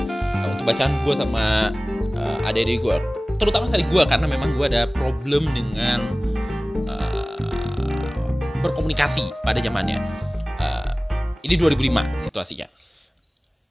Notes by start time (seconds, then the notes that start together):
Already playing: G3 C4 D4 F4 A4
0.08 F4, muted clean electric guitar stroke
0.21 G1, muted clean electric guitar stroke
0.33 G2 G3 C4 F4 A4
0.46 G3 C4 D4 F4 A4
0.59 G4, muted clean electric guitar stroke
0.72 G3 C4 F4 A4
0.85 D2 G3 C4 F4 A4
0.98 muted clean electric guitar stroke
1.10 G3 C4 D4 F4 C5
1.23 C2, muted clean electric guitar stroke
1.36 A#1 G3 C4 F4 A4
1.49 C2, muted clean electric guitar stroke
1.61 F1 G3 A3 D#4 F4, muted clean electric guitar stroke
1.74 G3 C4 D#4 A4
1.87 G3 C4 D#4 G4 A4
2.00 G1 A4, muted clean electric guitar stroke
2.13 A1 F4, muted clean electric guitar stroke
2.25 G3 C4 D#4 G4 A4
2.38 A1 G3 C4 D#4 A4
2.51 C5, muted clean electric guitar stroke
2.64 F1 A4, muted clean electric guitar stroke
2.77 muted clean electric guitar stroke
2.89 A1 G3 C4 D#4 A4
3.02 C5, muted clean electric guitar stroke
3.15 A4, muted clean electric guitar stroke
3.28 A1 G4, muted clean electric guitar stroke
3.41 F1 G3 C4 D#4 A4
3.54 G1 A4, muted clean electric guitar stroke
3.67 C2 D#3 A#3 D4 A#4, muted clean electric guitar stroke
3.80 D#3 A#3 D4 G4
3.92 D#3 A#3 D4 G4
4.05 A#1 C5, muted clean electric guitar stroke
4.18 C2, muted clean electric guitar stroke
4.31 D#3 A#3 D4 G4
4.44 C2 D#3 A#3 D4 G4
4.57 muted clean electric guitar stroke
4.70 G1, muted clean electric guitar stroke
4.83 muted clean electric guitar stroke
4.95 C2 D#3 A#3 D4 G4
5.08 muted clean electric guitar stroke
5.21 muted clean electric guitar stroke
5.33 C2, muted clean electric guitar stroke
5.46 A#1 D#3 A#3 D4 G4
5.59 C2, muted clean electric guitar stroke
5.72 F1 G3 A3 D#4, muted clean electric guitar stroke
5.84 D#3 A3 C4 G4
5.97 D#3 A3 C4 G4 C5
6.10 G1 A4, muted clean electric guitar stroke
6.23 A1, muted clean electric guitar stroke
6.36 D#3 A3 C4 G4
6.48 A1 D#3 A3 C4 G4
6.61 muted clean electric guitar stroke
6.74 F1 G3 A3 D#4 A4, muted clean electric guitar stroke
6.87 muted clean electric guitar stroke
6.99 A1 D#3 A3 C4 G4
7.13 G4, muted clean electric guitar stroke
7.26 muted clean electric guitar stroke
7.39 A1, muted clean electric guitar stroke
7.51 F1 D#3 A3 C4 F4 G4
7.64 G1, muted clean electric guitar stroke
7.77 C2 D#3 A#3 D4 G4, muted clean electric guitar stroke
7.90 D#3 A#3 D4 G4
8.03 D#3 A#3 D4 G4 A#4
8.16 A#1 C5, muted clean electric guitar stroke
8.28 C2, muted clean electric guitar stroke
8.41 D#3 A#3 D4 G4 A#4
8.54 C2 D#3 A#3 D4 G4
8.67 C5, muted clean electric guitar stroke
8.80 G1, muted clean electric guitar stroke
8.92 D#5, muted clean electric guitar stroke
9.05 C2 D#3 A#3 D4 G4
9.18 C5, muted clean electric guitar stroke
9.31 D#5, muted clean electric guitar stroke
9.44 C2, muted clean electric guitar stroke
9.56 A#1 D#3 A#3 D4 G4 G5
9.69 C2 F5, muted clean electric guitar stroke
9.82 F1 G3 A3 D#4 G5, muted clean electric guitar stroke
9.95 F3 A3 D#4 G4 D#5
10.08 F3 A3 D#4 G4
10.21 G1, muted clean electric guitar stroke
10.33 A1, muted clean electric guitar stroke
10.46 F3 A3 D#4 G4
10.59 A1 F3 A3 D#4 G4
10.72 muted clean electric guitar stroke
10.85 F1, muted clean electric guitar stroke
10.97 muted clean electric guitar stroke
11.10 A1 F3 A3 D#4 G4
11.23 muted clean electric guitar stroke
11.36 muted clean electric guitar stroke
11.49 A1, muted clean electric guitar stroke
11.61 F1 F3 A3 D#4 G4
11.74 G1, muted clean electric guitar stroke
11.87 C2 D#3 A#3 D4 C5, muted clean electric guitar stroke
12.00 D#3 A#3 D4 G4
12.13 D#3 A#3 D4 G4 A#4
12.26 A#1 C5, muted clean electric guitar stroke